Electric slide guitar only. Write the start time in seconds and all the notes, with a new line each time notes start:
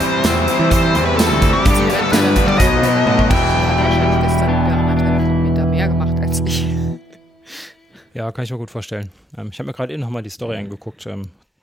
3.78 G3 E4
4.01 G3 E4
4.23 G3 E4
4.48 B3 D4
4.71 B3 D4
4.96 B3 D4
5.19 E4